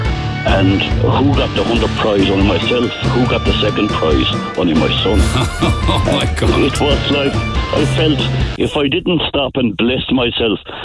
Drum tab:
CC |x---x---x-------|x---------------|----------------|----------------|
RD |----------------|--x-x-x-x-x-x-x-|x-x-x-x-x-x-x-x-|x-x-x-x-x-x-x-x-|
SD |----o-------o-oo|o---o---o---o---|o---o---o---o---|o---o---o---o---|
BD |o---o---o---o---|o-----o---------|o-----o---------|o-----o---------|

CC |----------------|
RD |x-x-x-x-x-x-x-x-|
SD |o---o---o---o---|
BD |o-----o-------o-|